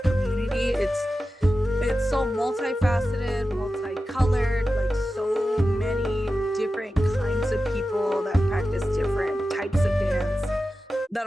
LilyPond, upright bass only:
\new Staff \with { instrumentName = "Upright bass" } { \clef bass \time 6/8 \tempo 4. = 87 g,,2 r4 | g,,2 r4 | g,,2 r4 | g,,2 r4 |
g,,2 r4 | g,,2 r4 | g,,2 r4 | g,,2 r4 | }